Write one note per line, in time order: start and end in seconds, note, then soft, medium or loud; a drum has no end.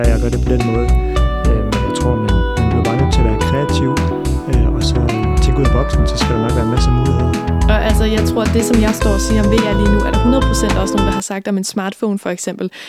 0.04 0.16 B1 loud
0.04 2.26 D3 medium
0.04 2.26 F#3 medium
0.04 4.49 B3 medium
0.04 0.38 B3 medium
0.04 0.38 D4 medium
0.04 2.26 F#4 medium
0.04 0.38 F#4 medium
0.04 kick loud
0.04 closed hi-hat medium
0.04 crash medium
0.32 0.44 B1 loud
0.32 closed hi-hat medium
0.46 0.58 B1 medium
0.46 1.25 B3 medium
0.46 1.25 D4 medium
0.46 1.25 F#4 medium
0.60 1.18 F#4 medium
0.60 snare loud
0.60 closed hi-hat medium
0.74 0.86 B1 medium
0.88 1.00 B1 loud
0.88 kick loud
0.88 closed hi-hat medium
1.16 1.28 B1 loud
1.16 1.69 D5 loud
1.16 kick medium
1.16 closed hi-hat medium
1.45 1.56 B1 loud
1.45 1.78 B3 medium
1.45 1.78 D4 medium
1.45 1.78 A4 medium
1.45 kick medium
1.45 closed hi-hat medium
1.72 1.84 B1 loud
1.72 2.28 B4 medium
1.72 snare loud
1.72 closed hi-hat medium
1.87 2.20 B3 medium
1.87 2.20 D4 medium
1.87 2.20 E4 medium
2.01 2.12 D2 medium
2.01 closed hi-hat medium
2.29 2.41 E2 loud
2.29 6.73 D3 medium
2.29 4.51 G3 medium
2.29 2.62 D4 medium
2.29 2.62 E4 medium
2.29 4.51 E4 medium
2.29 2.62 G4 medium
2.29 2.58 B4 loud
2.29 kick loud
2.29 closed hi-hat medium
2.57 2.69 E2 loud
2.57 2.84 F#4 medium
2.57 closed hi-hat medium
2.71 2.83 E2 loud
2.71 3.49 D4 medium
2.71 3.49 E4 medium
2.71 3.49 G4 medium
2.85 3.11 G4 medium
2.85 snare loud
2.85 closed hi-hat medium
2.99 3.11 E2 loud
3.13 3.25 E2 loud
3.13 3.42 A4 medium
3.13 kick loud
3.13 closed hi-hat medium
3.41 3.53 E2 loud
3.41 4.21 B4 medium
3.41 closed hi-hat medium
3.69 3.81 E2 loud
3.69 4.02 D4 medium
3.69 4.02 E4 medium
3.69 4.02 G4 medium
3.69 closed hi-hat medium
3.97 4.09 E2 loud
3.97 snare loud
3.97 closed hi-hat medium
4.11 4.45 D4 medium
4.11 4.45 E4 medium
4.11 4.45 F#4 loud
4.25 4.37 C2 medium
4.25 open hi-hat medium
4.53 4.65 D2 loud
4.53 6.75 F#3 medium
4.53 6.75 A3 medium
4.53 4.87 D4 medium
4.53 4.87 E4 medium
4.53 8.98 E4 medium
4.53 4.87 F#4 medium
4.53 kick loud
4.53 closed hi-hat medium
4.81 4.93 D2 medium
4.81 closed hi-hat medium
4.95 5.07 D2 loud
4.95 5.73 D4 medium
4.95 5.74 E4 medium
4.95 5.73 F#4 medium
5.09 5.67 F#4 medium
5.09 snare loud
5.09 closed hi-hat medium
5.23 5.35 D2 loud
5.37 5.49 D2 loud
5.37 kick loud
5.37 closed hi-hat medium
5.65 5.77 D2 loud
5.65 6.21 D5 loud
5.65 kick medium
5.65 closed hi-hat medium
5.93 6.05 D2 loud
5.93 6.27 D4 medium
5.93 6.27 E4 medium
5.93 6.27 F#4 medium
5.93 kick medium
5.93 closed hi-hat medium
6.21 6.33 D2 loud
6.21 6.77 A4 loud
6.21 snare loud
6.21 clap loud
6.21 closed hi-hat medium
6.35 6.69 D4 medium
6.35 6.69 E4 medium
6.35 6.69 F#4 medium
6.49 6.61 D2 loud
6.49 open hi-hat medium
6.77 6.89 E2 loud
6.77 8.99 B2 medium
6.77 8.99 E3 medium
6.77 8.99 G#3 medium
6.77 7.11 B3 medium
6.77 7.11 E4 medium
6.77 8.41 G#4 medium
6.77 7.11 G#4 medium
6.77 kick loud
6.77 closed hi-hat medium
7.05 7.17 E2 loud
7.05 closed hi-hat medium
7.19 7.31 E2 medium
7.19 7.98 B3 medium
7.19 7.98 E4 medium
7.19 7.98 G#4 medium
7.33 snare loud
7.33 closed hi-hat medium
7.47 7.59 E2 loud
7.61 7.73 E2 loud
7.61 7.87 B5 medium
7.61 kick loud
7.61 closed hi-hat medium
7.89 8.01 E2 loud
7.89 8.41 G#5 medium
7.89 kick medium
7.89 snare medium
7.89 closed hi-hat medium
8.17 8.29 E2 loud
8.17 8.51 B3 loud
8.17 8.51 E4 medium
8.17 8.51 G#4 loud
8.17 snare medium
8.17 closed hi-hat medium
8.45 8.57 E2 loud
8.45 8.98 E5 medium
8.45 snare medium
8.45 closed hi-hat medium
8.59 8.93 B3 medium
8.59 8.93 E4 medium
8.59 8.93 G#4 loud
8.59 snare medium
8.73 8.85 G#1 medium
8.73 snare loud
8.73 open hi-hat medium
8.87 snare medium
9.01 9.13 A1 loud
9.01 11.20 C3 medium
9.01 11.20 E3 medium
9.01 11.20 A3 medium
9.01 9.35 C4 medium
9.01 9.35 E4 medium
9.01 11.20 E4 medium
9.01 9.35 A4 medium
9.01 9.35 C5 medium
9.01 9.57 C5 loud
9.01 kick loud
9.01 closed hi-hat medium
9.01 crash loud
9.30 9.42 A1 loud
9.30 closed hi-hat medium
9.43 9.56 A1 loud
9.43 9.77 C4 medium
9.43 9.77 E4 medium
9.43 9.77 A4 medium
9.43 9.77 C5 medium
9.43 closed hi-hat medium
9.58 9.84 B4 loud
9.58 snare loud
9.58 closed hi-hat medium
9.72 9.84 A1 medium
9.85 9.97 A1 loud
9.85 10.19 C4 medium
9.85 10.19 E4 medium
9.85 10.19 A4 medium
9.85 10.13 B4 loud
9.85 10.19 C5 medium
9.85 kick loud
9.85 closed hi-hat medium
10.00 closed hi-hat medium
10.14 10.26 A1 loud
10.14 10.41 A4 loud
10.14 kick medium
10.14 closed hi-hat medium
10.28 10.73 C4 medium
10.28 10.73 E4 medium
10.28 10.73 A4 medium
10.28 10.73 C5 medium
10.42 10.54 A1 loud
10.42 10.97 C5 loud
10.42 kick medium
10.42 closed hi-hat medium
10.56 closed hi-hat medium
10.70 10.82 A1 loud
10.70 snare loud
10.70 clap loud
10.70 closed hi-hat medium
10.84 11.17 C4 medium
10.84 11.17 E4 medium
10.84 11.17 A4 medium
10.84 11.17 C5 medium
10.98 11.10 G1 medium
10.98 11.20 A4 medium
10.98 closed hi-hat medium
11.12 closed hi-hat soft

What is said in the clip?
af at gøre det på den måde. Øh, men jeg tror, man, man bliver bare nødt til at være kreativ, øh, og så øh, tænke ud af boksen, så skal der nok være masser masse muligheder. Og altså, jeg tror, at det, som jeg står og siger om VR lige nu, er der 100% også nogen, der har sagt om en smartphone for eksempel.